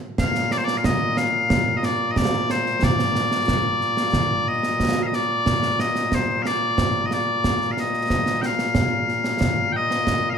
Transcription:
0.18 A#2 A#3 F5, concert bass drum, snare
0.35 snare
0.51 D5, snare
0.58 C5
0.64 D5, snare
0.77 F5
0.84 D#5, concert bass drum, snare
1.17 F5, snare
1.50 concert bass drum, snare
1.77 D#5
1.83 D5, snare
2.11 D#5
2.16 D5, concert bass drum, snare
2.33 snare
2.50 C5, snare
2.66 snare
2.83 D5, concert bass drum, snare
2.99 snare
3.15 snare
3.32 snare
3.48 concert bass drum, snare
3.81 snare
3.97 snare
4.13 concert bass drum, snare
4.48 D#5
4.63 snare
4.80 concert bass drum, snare
5.03 D#5 F5
5.13 D5, snare
5.46 concert bass drum, snare
5.63 snare
5.79 D#5, snare
5.95 snare
6.12 C5, concert bass drum, snare
6.42 F5, snare
6.47 D5
6.78 concert bass drum, snare
7.06 D#5
7.11 D5, snare
7.44 concert bass drum, snare
7.61 snare
7.72 F5
7.77 D#5, snare
7.94 snare
8.10 concert bass drum, snare
8.26 snare
8.42 G5, snare
8.46 F5
8.59 snare
8.75 concert bass drum, snare
9.08 snare
9.24 snare
9.41 concert bass drum, snare
9.73 D#5 G5
9.91 snare
10.07 concert bass drum, snare
10.30 F5
10.34 D#5

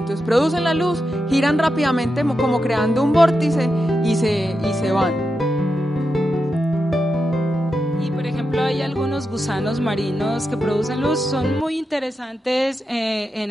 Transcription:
Already playing: E3 G4
0.02 G3
0.20 B3
0.38 G3
0.57 B3
0.76 G3
0.94 B3
1.13 G3
1.31 B3
1.49 G3
1.67 B3
1.86 G3
2.04 B2
2.22 A3
2.39 A4 C5
2.59 D4
2.77 A3 B4
2.96 A4
3.14 E3 A4
3.33 G3
3.52 B3
3.71 G3
3.89 B3 G4
4.08 G3
4.28 A2
4.46 G3
4.64 G4 D5
4.83 C4
5.01 G3 C5
5.19 G4
5.40 D3 B4
5.58 F#3
5.77 F#4
5.96 C4
6.15 F#3 A4
6.33 F#4
6.53 E3
6.73 G3
6.93 G4 D5
7.14 B3
7.33 G3 C5
7.54 G4
7.72 D3 B4
7.93 F#3
8.13 F#4
8.34 C4
8.53 F#3 A4
8.74 F#4
8.96 G2 G4
9.17 G3
9.38 D3
9.59 B3
9.78 G3
9.99 D3
10.20 G3 D4 G4
10.40 D3
10.61 G3 F#4 A4
10.83 B3
11.04 G3 G4 B4
11.25 D3
11.40 G2 G3 D4 C5
11.45 A4

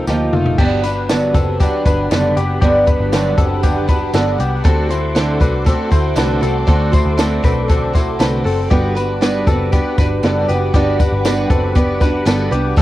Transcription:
0.07 D2 D#3 F3 A#3 D#4 G4, snare, tambourine
0.33 F1 F3 A3 A#3 D#4 F4, mid tom
0.46 floor tom
0.58 G1 G2 D3 F#3 B3 D4 G4 F#5 B5 D6, kick, crash
0.83 F#3 B3 D4 B4, closed hi-hat, tambourine
1.09 G2 D3 F#3 B3 D4, snare, closed hi-hat, tambourine
1.34 F#1 F#3 B3 C4 D4 A4, kick, closed hi-hat, tambourine
1.59 D3 F#3 B3 D4 G4, kick, closed hi-hat, tambourine
1.85 G1 F#3 B3 D4 B4, kick, closed hi-hat, tambourine
2.11 F#1 G2 D3 F#3 B3 D4 A4, snare, closed hi-hat, tambourine
2.36 F#1 F#3 B3 D4 G4, closed hi-hat, tambourine
2.61 G1 G2 D3 F#3 B3 D4 G4, kick, closed hi-hat
2.86 F#3 B3 D4 B4, kick, closed hi-hat, tambourine
3.00 G1
3.12 G2 D3 F#3 B3 D4, snare, closed hi-hat, tambourine
3.37 F#1 F#3 B3 C4 D4 A4, kick, closed hi-hat, tambourine
3.63 D3 F#3 B3 D4 G4, kick, closed hi-hat, tambourine
3.87 F#3 B3 D4 B4, kick, closed hi-hat, tambourine
4.13 G1 G2 D3 F#3 B3 D4 A4, snare, closed hi-hat, tambourine
4.38 C2 F#3 B3 D4 G4, closed hi-hat, tambourine
4.64 D2 D3 A3 C4 F#4 A4 C6, kick, closed hi-hat, tambourine
4.89 A3 C4 E4 F#4 C5, closed hi-hat, tambourine
5.15 D3 A3 C4 F#4, snare, closed hi-hat, tambourine
5.40 C2 A3 C4 D4 F#4 B4, kick, closed hi-hat, tambourine
5.64 D3 A3 C4 F#4 A4, kick, closed hi-hat, tambourine
5.91 D2 A3 C4 E4 F#4 C5, kick, closed hi-hat, tambourine
6.16 C2 D3 A3 C4 D4 F#4 B4, snare, closed hi-hat, tambourine
6.41 C2 A3 C4 F#4 A4, closed hi-hat, tambourine
6.67 D2 D3 A3 C4 F#4 A4, kick, closed hi-hat
6.92 A3 C4 E4 F#4 C5, kick, closed hi-hat, tambourine
7.06 D2
7.18 D3 A3 C4 F#4, snare, closed hi-hat, tambourine
7.43 B1 A3 C4 D4 F#4 B4, kick, closed hi-hat, tambourine
7.68 D3 A3 C4 F#4 A4, kick, closed hi-hat, tambourine
7.93 A3 C4 E4 F#4 C5, kick, snare, closed hi-hat, tambourine
8.19 C2 D3 A3 C4 D4 F#4 B4, snare, closed hi-hat, tambourine
8.44 F#1 A3 C4 F#4 A4, open hi-hat
8.70 G1 G3 B3 D4 F#4 G4 B4 F#5 B5, kick, closed hi-hat
8.95 D4 F#4 B4, closed hi-hat, tambourine
9.21 G3 B3 D4 F#4 B4, snare, closed hi-hat, tambourine
9.47 F#1 C4 D4 F#4 A4 B4, kick, closed hi-hat, tambourine
9.72 B3 D4 F#4 G4 B4, kick, closed hi-hat, tambourine
9.98 G1 D4 F#4 B4, kick, snare, closed hi-hat, tambourine
10.23 F#1 G3 B3 D4 F#4 A4 B4, snare, closed hi-hat, tambourine
10.48 F#1 B3 D4 F#4 G4 B4, closed hi-hat, tambourine
10.74 G1 G3 B3 D4 F#4 G4 B4, kick, closed hi-hat
10.99 D4 F#4 B4, kick, closed hi-hat, tambourine
11.12 G1
11.25 G3 B3 D4 F#4 B4, snare, closed hi-hat, tambourine
11.50 F#1 C4 D4 F#4 A4 B4, kick, closed hi-hat, tambourine
11.75 B3 D4 F#4 G4 B4, kick, closed hi-hat, tambourine
12.00 D4 F#4 B4, kick, snare, closed hi-hat, tambourine
12.25 G1 G3 B3 D4 F#4 A4 B4, snare, closed hi-hat, tambourine
12.51 C2 B3 D4 F#4 G4 B4, closed hi-hat
12.76 D2 D3 F#3 A3 C4 A4 C6 D6, kick, closed hi-hat, tambourine

